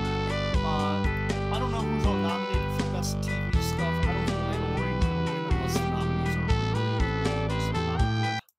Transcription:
Already playing: G1 G3 B3 D4 F#4 A4
0.05 F#4, closed hi-hat
0.29 A4 B4 D5, closed hi-hat
0.54 G1 G3 B4, kick, closed hi-hat
0.79 G2 G4, closed hi-hat
1.04 G1 G4 A4 B4, kick, closed hi-hat
1.29 G4 D5, snare, closed hi-hat
1.54 B4, closed hi-hat
1.78 D2 G4 A4, closed hi-hat
2.03 G2 G3 F#4 B4, kick, closed hi-hat
2.29 G4 A4, closed hi-hat
2.53 G1 G4 B4, kick, closed hi-hat
2.79 G4, snare, closed hi-hat
3.04 D5, closed hi-hat
3.28 B4 D5, closed hi-hat
3.54 E1 E3 A4, kick, closed hi-hat
3.79 E2 G4 B4, closed hi-hat
4.03 E1 G3 A4 B4, kick, closed hi-hat
4.27 G3 G4 D5, snare, closed hi-hat
4.53 G4 A4 B4, closed hi-hat
4.77 B1 G4 B4, closed hi-hat
5.02 E2 E3 F#4, kick, closed hi-hat
5.27 G4 A4, closed hi-hat
5.50 E1 G3 F#4 B4, kick, closed hi-hat
5.74 G3 G4, snare, closed hi-hat
6.00 G3, closed hi-hat
6.25 G3 B4, closed hi-hat
6.48 A1 A2 A4, kick, closed hi-hat
6.74 A2 G4 B4, closed hi-hat
7.00 A1 C4 A4 B4, kick, closed hi-hat
7.25 G4 D5, snare, closed hi-hat
7.48 G4 B4 C5, closed hi-hat
7.73 E2 G4 A4, closed hi-hat
7.96 A2 G4 G5, kick, closed hi-hat
8.23 B4, closed hi-hat

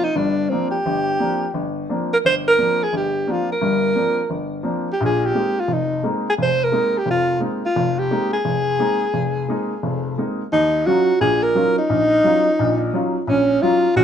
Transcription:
0.04 D#4
0.15 G1 G2 D4
0.49 F3 A#3 C4 D4
0.71 G4
0.86 G1
1.20 F3 A#3 C4 D4
1.54 G1
1.89 F3 A#3 C4 D4
2.13 A#4
2.25 G1 C5
2.47 A#4
2.58 F3 A#3 C4 D4
2.83 G#4
2.93 G1 G4
3.27 F3 A#3 C4 D4
3.31 F4
3.52 A#4
3.61 G1 G2
3.96 F3 A#3 C4 D4
4.30 G1
4.63 F3 A#3 C4 D4
4.92 G4
5.01 A#1 A#2
5.05 G#4
5.26 G4
5.35 G#3 A#3 C4 D#4
5.60 F4
5.68 F1
5.73 D#4
6.03 G#3 A#3 C4 D#4
6.30 G#4
6.38 F1
6.43 C5
6.64 A#4
6.72 G#3 A#3 C4 D#4
6.98 G4
7.06 F1 F2
7.10 F4
7.40 G#3 A#3 C4 D#4
7.66 F4
7.76 F1
7.99 G4
8.11 G#3 A#3 C4 D#4
8.33 G#4
8.45 F1
8.79 G#3 A#3 C4 D#4
9.14 F1
9.48 G#3 A#3 C4 D#4
9.83 F1 F2
10.18 G#3 A#3 C4 D#4
10.52 D#2 D#4
10.86 F#3 C#4 D#4 F4 F#4
11.21 A#1 A#2 G#4
11.43 A#4
11.55 F#3 C#4 D#4 F4
11.78 D#4
11.90 A#1
12.24 F#3 C#4 D#4 F4
12.59 A#1 A#2
12.93 F#3 C#4 D#4 F4
13.27 A#1 C#4
13.62 F#3 C#4 D#4 F4
13.96 A#1 A#2 F#4

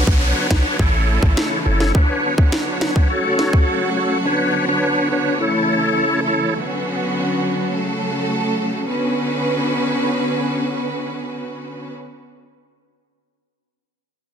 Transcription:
Already playing: D3 F#3 B3 F#4 C#5, downlifter
0.07 B1 D4 B4 C#5, kick
0.50 B1 D4 C#5, finger snap, kick, snare
0.79 A1 C#3 E3 A3 E4 A4 C#5, kick
1.23 A1, kick
1.37 finger snap, snare
1.66 F#1 E4 A4 C#5
1.80 snare
1.94 D3 F#3 B3 D4 F#4 B4 C#5, kick
2.38 D4 B4 C#5, kick
2.52 finger snap, snare
2.81 D4 B4 C#5, finger snap, snare
2.96 kick
3.10 C#3 A3 F#4 A4 C#5
3.39 snare
3.53 kick
3.96 F#4 A4 C#5
4.25 D3 B3 D4 B4 C#5
4.68 D4 B4 C#5
5.12 D4 B4 C#5
5.41 C#3 E3 A3 E4 A4 C#5
6.27 E4 A4 C#5
6.56 D3 F#3 B3 C#4 F#4
7.72 C#3 A3 F#4 A4
8.87 D3 B3 C#4 F#4 B4

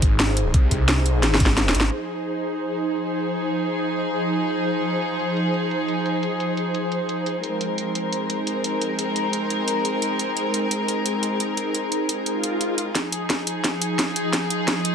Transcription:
Already playing: D#4 G#4 C5
0.02 G#1, kick, closed hi-hat
0.20 G#1, snare, closed hi-hat
0.37 closed hi-hat
0.54 C2, kick, closed hi-hat
0.71 kick, closed hi-hat
0.89 snare, closed hi-hat
1.06 closed hi-hat
1.23 snare, closed hi-hat
1.34 snare
1.40 G#1, kick, closed hi-hat
1.46 snare
1.57 snare, closed hi-hat
1.69 snare
1.75 G#1, closed hi-hat
1.80 snare
1.92 F3 D#4 G#4, closed hi-hat, crash
2.26 closed hi-hat
2.44 closed hi-hat
2.61 closed hi-hat
2.78 closed hi-hat
2.95 closed hi-hat
3.12 closed hi-hat
3.30 closed hi-hat
3.47 closed hi-hat
3.64 closed hi-hat
3.82 closed hi-hat
3.99 closed hi-hat
4.16 closed hi-hat
4.33 closed hi-hat
4.51 closed hi-hat
4.68 closed hi-hat
4.85 closed hi-hat
5.02 closed hi-hat
5.20 closed hi-hat
5.37 closed hi-hat
5.54 closed hi-hat
5.71 closed hi-hat
5.88 closed hi-hat
6.06 closed hi-hat
6.23 closed hi-hat
6.40 closed hi-hat
6.57 closed hi-hat
6.75 closed hi-hat
6.92 closed hi-hat
7.09 closed hi-hat
7.26 closed hi-hat
7.43 G#3 C4 D#4 A#4, closed hi-hat
7.51 G#4
7.61 closed hi-hat
7.78 closed hi-hat
7.95 closed hi-hat
8.13 closed hi-hat
8.30 closed hi-hat
8.47 closed hi-hat
8.64 closed hi-hat
8.81 closed hi-hat
8.99 closed hi-hat
9.16 closed hi-hat
9.33 closed hi-hat
9.50 closed hi-hat
9.68 closed hi-hat
9.85 closed hi-hat
10.02 closed hi-hat
10.19 closed hi-hat
10.37 closed hi-hat
10.54 closed hi-hat
10.71 closed hi-hat
10.88 closed hi-hat
11.06 closed hi-hat
11.23 closed hi-hat
11.40 closed hi-hat
11.57 closed hi-hat
11.75 closed hi-hat
11.92 closed hi-hat
12.09 closed hi-hat
12.26 closed hi-hat, swell
12.44 closed hi-hat
12.61 closed hi-hat
12.78 closed hi-hat
12.95 F3 D#4 G#4, kick, snare, closed hi-hat
13.12 closed hi-hat
13.30 kick, snare, closed hi-hat
13.47 closed hi-hat
13.64 kick, snare, closed hi-hat
13.82 closed hi-hat
13.99 kick, snare, closed hi-hat
14.13 C5, closed hi-hat
14.33 kick, snare, closed hi-hat
14.50 closed hi-hat
14.68 kick, snare, closed hi-hat
14.85 closed hi-hat

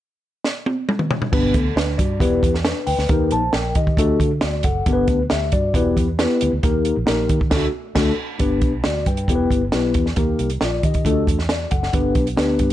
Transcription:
0.44 snare
0.66 high tom
0.89 mid tom
0.99 mid tom
1.11 floor tom
1.22 floor tom
1.32 G1 B3 D4 G4 B4, kick, crash
1.54 D2 A4, kick, closed hi-hat
1.76 D2 D4 B4, snare, closed hi-hat
1.98 G2 F#4 D5, kick, closed hi-hat
2.20 E1 B3 E4 G4 B4, kick, closed hi-hat
2.43 E2, kick, closed hi-hat
2.55 snare
2.65 D4 B4, snare, closed hi-hat
2.87 D2 B4 G5, open hi-hat
2.98 D2, snare
3.09 D#2 A#3 D#4 G4 A#4, kick, closed hi-hat
3.31 A#1 C5 A5, closed hi-hat
3.53 A#1 A#4 G5, snare, closed hi-hat
3.75 D#3 G4 D#5, kick, closed hi-hat
3.87 kick
3.97 D2 A3 D4 F#4 A4, kick, closed hi-hat
4.20 D3, kick, closed hi-hat
4.41 D2 F#4 D5, snare, closed hi-hat
4.63 F#1 A4 F#5, kick, closed hi-hat
4.86 G1 B3 D4 G4 A#4, kick, closed hi-hat
4.93 B4
5.08 D2, kick, closed hi-hat
5.30 D2 G4 E5, snare, closed hi-hat
5.52 G2 F#4 D5, kick, closed hi-hat
5.74 E1 B3 E4 G4 B4, kick, closed hi-hat
5.97 E2, kick, closed hi-hat
6.19 B3 E4 G4 B4, snare, closed hi-hat
6.41 D2, closed hi-hat
6.53 D2
6.63 D#2 A#3 D#4 G4 A#4, kick, closed hi-hat
6.85 closed hi-hat
6.97 A#1
7.06 A#1 A#3 D#4 G4 A#4, snare, closed hi-hat
7.29 D#3, kick, closed hi-hat
7.41 kick
7.50 D2 A3 D4 A4, kick, snare, crash
7.57 F#4
7.95 D2 A3 D4 F#4, kick, snare, crash
8.01 A4
8.39 G1 B3 D4 G4 B4, kick, closed hi-hat
8.61 B1, kick, closed hi-hat
8.84 D2 F#4 D5, snare, closed hi-hat
9.06 G2 B4 G5, kick, closed hi-hat
9.17 closed hi-hat
9.28 E1 B3 E4 G4 A4, kick, closed hi-hat
9.36 B4
9.50 G1, kick, closed hi-hat
9.72 B1 B3 E4 G4 B4, snare, closed hi-hat
9.94 E2, kick, closed hi-hat
10.06 snare
10.16 D#2 A#3 D#4 G4 A#4, kick, closed hi-hat
10.39 C2, closed hi-hat
10.50 closed hi-hat
10.61 A#1 F4 D5, snare, closed hi-hat
10.83 D#3 G4 D#5, kick, closed hi-hat
10.94 kick, closed hi-hat
11.05 D2 A3 D4 F4 A4, kick, closed hi-hat
11.11 F#4
11.27 E2, kick, closed hi-hat
11.39 snare
11.49 F#4 D5, snare, closed hi-hat
11.71 F#1 A4 F#5, kick, closed hi-hat
11.83 snare
11.93 G1 B3 D4 G4 B4, kick, closed hi-hat
12.15 B1, kick, closed hi-hat
12.27 closed hi-hat
12.37 D2 B3 D4 G4 B4, snare, closed hi-hat
12.59 G2, kick, closed hi-hat

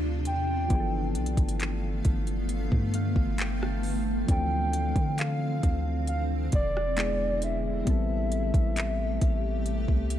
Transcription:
Already playing: D2 C3 C4 D4 F4 A4
0.25 E2 G5, closed hi-hat
0.68 G1 D3 E3 F3 A3 B3 D4 F5, kick, closed hi-hat
0.74 G#4
0.80 A4
1.15 B1, closed hi-hat
1.26 closed hi-hat
1.37 G1, kick, closed hi-hat
1.49 closed hi-hat
1.60 clap, closed hi-hat
2.05 G1, kick, closed hi-hat
2.27 closed hi-hat
2.49 closed hi-hat
2.72 G2, kick
2.94 F5, closed hi-hat
3.16 G1, kick
3.38 G5, clap, closed hi-hat
3.62 A5, cross-stick
3.83 open hi-hat
4.26 D2 D3 F3 C4 D4 F5 G5, kick, closed hi-hat
4.30 E3 A4
4.73 closed hi-hat
4.96 D3, kick, closed hi-hat
5.18 F5, clap, closed hi-hat
5.63 D2, kick, closed hi-hat
6.07 F5, closed hi-hat
6.52 E1 D5, kick, closed hi-hat
6.77 cross-stick
6.96 G#3 B3 D4 E4 G#4, clap, closed hi-hat
7.42 E5, closed hi-hat
7.66 E5
7.85 A1 C3 G3 A3 B3 C4 G4, kick, closed hi-hat
7.89 E4 A4
8.32 closed hi-hat
8.54 A1, kick, closed hi-hat
8.77 clap, closed hi-hat
9.21 A1, kick, closed hi-hat
9.66 closed hi-hat
9.88 C2, kick
10.10 closed hi-hat

